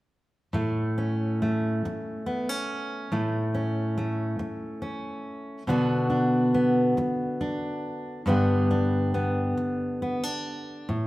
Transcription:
0.53 A2 A3
0.98 C#4
1.42 A3
1.85 muted steel-string acoustic guitar stroke
2.26 B3
2.49 C#4
3.12 A2 A3
3.54 C#4
3.98 A3
4.39 muted steel-string acoustic guitar stroke
4.82 C#4
5.67 B2 D3 B3 D4 F#4
6.10 D4
6.54 B3
6.97 muted steel-string acoustic guitar stroke
7.41 D4
8.26 G2 D3 B3 D4 G4
8.71 D4
9.14 B3
9.57 muted steel-string acoustic guitar stroke
10.02 B3
10.23 D4
10.89 A2

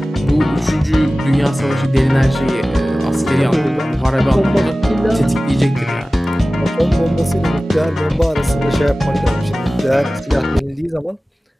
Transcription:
Already playing: D#3 G#3 C#4 F#4 B4
0.02 muted clean electric guitar stroke, ride
0.14 G#1, muted clean electric guitar stroke, hi-hat pedal
0.28 muted clean electric guitar stroke, kick, ride
0.40 A#1 F#3 B3 D#4 A#4, high tom
0.57 snare
0.66 G#1 F#3 B3 D#4 A#4, snare, hi-hat pedal
0.81 muted clean electric guitar stroke, floor tom
0.92 G#1 F3 A#3 B3 D#4 G#4 A#4 C#5, kick, crash
1.07 muted clean electric guitar stroke, ride
1.19 F3 B3 D#4 G#4 A#4, hi-hat pedal
1.32 B1, muted clean electric guitar stroke, ride
1.46 D#5, snare, hi-hat pedal, ride
1.59 G#2, muted clean electric guitar stroke, ride
1.70 F3 B3 D#4 A#4 C#5, hi-hat pedal
1.84 muted clean electric guitar stroke, muted slap bass stroke, ride
1.96 D#2, muted clean electric guitar stroke, kick, hi-hat pedal, ride
2.10 F3 B3 D#4 A#4, ride
2.22 F1 F3 A#3 D#4 G#4 C#5, muted clean electric guitar stroke, kick, hi-hat pedal
2.35 B3 D#4 A#4, ride
2.48 F3 B3 D#4 A#4 B4, snare, hi-hat pedal, ride
2.62 B1, muted clean electric guitar stroke, ride
2.74 D#2 F3 A#3 D#4 G#4 C#5, muted clean electric guitar stroke, kick, hi-hat pedal
2.88 ride
3.00 hi-hat pedal, ride
3.14 muted clean electric guitar stroke, ride
3.26 F#2 F#3 C#4 F4 A#4 C#5, hi-hat pedal
3.41 muted clean electric guitar stroke, ride
3.52 D#3 F#5, snare, hi-hat pedal, ride
3.67 muted clean electric guitar stroke, ride
3.79 F#3 C#4 F4 A#4 F5, snare, hi-hat pedal
3.93 C#2, muted clean electric guitar stroke, ride
4.05 muted clean electric guitar stroke, kick, hi-hat pedal, ride
4.18 C#2 F#3 C#4 F4 A#4, ride
4.30 F3 A#3 D#4 G#4 D#5, muted clean electric guitar stroke, kick, hi-hat pedal
4.44 C#4 F4 A#4, ride
4.56 D#2 F#3 C#4 F4 A#4 D#5, snare, hi-hat pedal, ride
4.71 muted clean electric guitar stroke, muted slap bass stroke, snare, ride
4.82 A#1 F3 A#3 D#4 G#4 C#5 F5, muted clean electric guitar stroke, kick, hi-hat pedal
4.97 ride
5.10 A#1, hi-hat pedal, ride
5.23 muted clean electric guitar stroke, ride
5.35 G#3 C#4 F4 A#4 C#5, hi-hat pedal
5.48 C#2, muted clean electric guitar stroke, ride
5.61 G#5, snare, hi-hat pedal, ride
5.75 A#2, muted clean electric guitar stroke, snare, ride
5.87 G#3 C#4 F4 A#4 F5, snare, hi-hat pedal
6.01 muted clean electric guitar stroke, muted slap bass stroke, ride
6.13 F2, muted clean electric guitar stroke, kick, hi-hat pedal, ride
6.27 G#3 C#4 F4 A#4, ride
6.39 G#1 F3 A#3 D#4 G#4 D#5, muted clean electric guitar stroke, kick, hi-hat pedal
6.53 C#4 F4 A#4, ride
6.65 G#3 C#4 F4 A#4 D#5, snare, hi-hat pedal, ride
6.80 C#2, muted clean electric guitar stroke, snare, ride
6.91 F#1 F3 A#3 D#4 G#4 C#5 F5, muted clean electric guitar stroke, kick, snare, hi-hat pedal
7.06 snare, ride
7.18 hi-hat pedal, ride
7.32 muted clean electric guitar stroke, ride
7.44 A#1 G#3 C#4 F4 A#4, hi-hat pedal
7.58 ride
7.70 F#2, snare, hi-hat pedal, ride
7.84 muted clean electric guitar stroke, snare, ride
7.96 G#3 C#4 F4 A#4, hi-hat pedal
8.09 F1, muted clean electric guitar stroke, ride
8.22 muted clean electric guitar stroke, kick, hi-hat pedal, ride
8.35 F1 G#3 C#4 F4 A#4, ride
8.47 F3 A#3 D#4 G#4 C#5 F5, muted clean electric guitar stroke, kick, hi-hat pedal
8.61 C#4 F4 A#4, ride
8.74 F#1 G#3 C#4 F4 A#4, snare, hi-hat pedal, ride
8.88 muted clean electric guitar stroke, kick, ride
9.00 F#1 G#5, muted clean electric guitar stroke, hi-hat pedal, high tom
9.15 snare
9.25 G#1 F3 A#3 B3 D#4 G#4 A#4 C#5, kick, hi-hat pedal, ride, splash
9.41 muted clean electric guitar stroke, ride
9.53 F3 B3 D#4 A#4 F#5, hi-hat pedal
9.66 B1, muted clean electric guitar stroke, ride
9.79 D#5, snare, hi-hat pedal, ride
9.92 G#2, muted clean electric guitar stroke, ride
10.04 F3 B3 D#4 A#4, snare, hi-hat pedal
10.18 muted clean electric guitar stroke, muted slap bass stroke, ride
10.30 D#2, muted clean electric guitar stroke, kick, hi-hat pedal, ride
10.44 F3 B3 D#4 A#4, ride
10.55 F3 A#3 D#4, muted clean electric guitar stroke

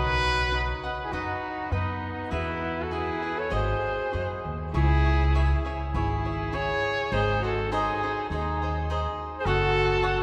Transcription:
Already playing: B1 D#4 F#4 B4 D#5 F#5
0.52 D#4 B4 D#5 F#5
0.83 B4 D#5 F#5
1.04 E4 G#4
1.12 F#2 D#4 F#4 B4 D#5 F#5
1.71 F#2 B3 D#4 B4 D#5 F#5
2.31 E2 B3 E4 F#4 G#4 B4 E5
2.81 F#4 A4
2.91 E4 F#4 G#4 B4 E5
3.22 G#4 B4 E5
3.37 A4 C#5
3.50 G#1 F#4 G#4 C5 D#5
3.55 C5
4.11 F#2 F#4 G#4 C5 D#5
4.45 D#2
4.74 C#2 E4 G#4 C#5 E5
5.04 G#4 C#5 E5
5.35 E4 G#4 C#5 E5
5.65 G#4 C#5 E5
5.94 G#1 E4 G#4 C#5 E5
6.25 G#4 C#5 E5
6.52 E4 G#4 C#5 E5
7.12 G#1 D#4 G#4 C5 D#5
7.42 F#4 G#4 A4 C5 D#5
7.71 D#4 G#4 C5 D#5
8.03 G#4 C5 D#5
8.30 D#2 D#4 G#4 C5 D#5
8.62 G#4 C5 D#5
8.90 D#4 G#4 C5 D#5
9.39 G#4 C5
9.45 F#1 F#4 A4 C#5 F#5
9.76 A4 C#5 F#5
10.02 F#4 A4 C#5 F#5

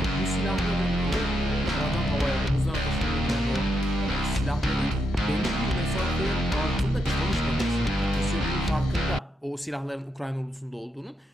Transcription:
0.04 F#1 F#2, kick, china
0.58 F1 F2, kick, china
1.12 C#1 C#2, kick, snare, china
1.65 C1 C2, snare
1.81 high tom
1.94 mid tom
2.08 floor tom
2.20 C1 C2, kick, crash
2.47 C1 C2, kick
2.73 C#1 C#2, crash
3.01 D#1 D#2, kick
3.28 A#1 A#2, snare, crash
3.55 G1 G2, kick
3.82 crash
4.08 C1 C2
4.36 C1 C2, kick, crash
4.63 C#1 C#2, kick
4.89 C1 C2, crash
5.17 G#1 G#2, kick
5.43 C1 C2, snare, crash
5.71 kick
5.97 D#1 D#2, crash
6.25 F1 F2
6.51 C1 C2, kick, crash
6.79 C1 C2, kick
7.05 C#1 C#2, crash
7.33 D#1 D#2, kick
7.59 A#1 A#2, snare, crash
7.87 G1 G2, kick
8.13 crash
8.40 C1 C2
8.67 C1 C2, kick, crash
8.95 C#1 C#2, kick

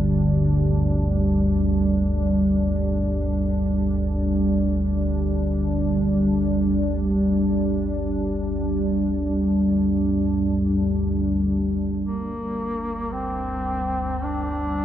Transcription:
Already playing: G1 D2 G3 D4 A5
12.00 D2 G3 A#3
12.04 G1 G3
13.12 C4
13.81 A5
14.14 D5
14.24 D4

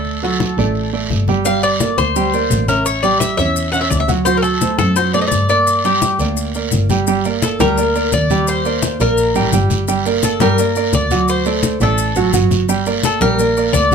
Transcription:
Already playing: D2 A3 A4 D5
0.05 high conga, long guiro
0.23 F#3 F#4 A4 F#5, high conga
0.40 high conga, short guiro
0.58 A1 A3 A4 D5, short guiro
0.75 high conga, long guiro
0.93 A3 A4 D5, high conga
1.10 G1, high conga, short guiro
1.28 G3 G4 G5, high conga, short guiro
1.45 G3 G4 F5 G5, high conga, long guiro, maracas
1.63 D5, high conga, maracas
1.80 A#3 A#4 D5, high conga, short guiro, maracas
1.98 D2 C5, high conga, short guiro, maracas
2.16 G3 G4 G5, high conga, long guiro, maracas
2.33 A#3 A#4 D5, high conga, maracas
2.51 A1, high conga, short guiro, maracas
2.68 C#4 A#4 C#5 E5, high conga, short guiro, maracas
2.86 C#5, high conga, long guiro, maracas
3.03 G3 G4 D5 G5, high conga, maracas
3.20 E5, high conga, short guiro, maracas
3.37 E2 C#4 C#5 E5, short guiro, maracas
3.56 high conga, long guiro, maracas
3.72 C#4 C#5 E5 F#5, high conga, maracas
3.81 E5
3.90 D2 D5, high conga, short guiro, maracas
4.00 E5
4.08 F#3 F#4 F#5, high conga, short guiro, maracas
4.25 F#3 F#4 C5 F#5, high conga, long guiro, maracas
4.37 A#4
4.42 A4, high conga, maracas
4.61 A3 A4 C5, high conga, short guiro, maracas
4.79 F#2 A4, high conga, short guiro, maracas
4.96 F#3 F#4 C5 F#5, high conga, long guiro, maracas
5.14 A3 A4 C5 D5, high conga, maracas
5.21 D#5
5.27 D5
5.32 G2, high conga, short guiro, maracas
5.49 A#3 A#4 D5, short guiro, maracas
5.67 high conga, long guiro, maracas
5.84 G3 G4 G5, high conga, maracas
6.02 high conga, short guiro, maracas
6.19 D2 A#3 A#4 D5, short guiro, maracas
6.37 high conga, long guiro, maracas
6.54 A#3 A#4 D5, high conga, maracas
6.72 G1, high conga, short guiro, maracas
6.89 G3 G4 G5, high conga, short guiro, maracas
7.07 G3 G4 G5, high conga, long guiro, maracas
7.25 A#3 A#4 D5, high conga, maracas
7.42 A4, high conga, short guiro, maracas
7.60 D2 G3 G4 A#4 G5, high conga, short guiro, maracas
7.77 A#3 A#4 D5, high conga, long guiro, maracas
7.95 A#3 A#4 D5, high conga, maracas
8.12 D#2 D5, high conga, short guiro, maracas
8.30 G3 G4 G5, high conga, short guiro, maracas
8.47 C5, high conga, long guiro, maracas
8.65 A#3 A#4 D5, high conga, maracas
8.82 high conga, short guiro, maracas
9.00 A#1 A#3 A#4 D5, short guiro, maracas
9.18 high conga, long guiro, maracas
9.35 A1 G3 G4 G5, high conga, maracas
9.53 G1 G3 G4 G5, high conga, short guiro, maracas
9.70 high conga, short guiro, maracas
9.88 G3 G4 G5, high conga, long guiro, maracas
10.05 A#3 A#4 D5, high conga, maracas
10.23 A4, high conga, short guiro, maracas
10.40 G2 G3 G4 A#4 G5, high conga, short guiro, maracas
10.58 A#3 A#4 D5, high conga, long guiro, maracas
10.75 A#3 A#4 D5, high conga, maracas
10.93 D2 D5, high conga, short guiro, maracas
11.11 F#3 F#4 F#5, high conga, short guiro, maracas
11.28 C5, high conga, long guiro, maracas
11.45 A3 A4 D5, high conga, maracas
11.63 high conga, short guiro, maracas
11.80 A1 A3 A4 D5, short guiro, maracas
11.98 high conga, long guiro, maracas
12.16 A1 F#3 F#4 F#5, high conga, maracas
12.33 G1 F#3 F#4 F#5, high conga, short guiro, maracas
12.51 high conga, short guiro, maracas
12.68 G3 G4 G5, high conga, long guiro, maracas
12.86 A#3 A#4 D5, high conga, maracas
13.03 A4, high conga, short guiro, maracas
13.21 A#1 G3 G4 A#4 G5, high conga, short guiro, maracas
13.39 A#3 A#4 D5, high conga, long guiro, maracas
13.56 A#3 A#4 D5, high conga, maracas
13.73 D2 D5, high conga, short guiro, maracas
13.91 high conga

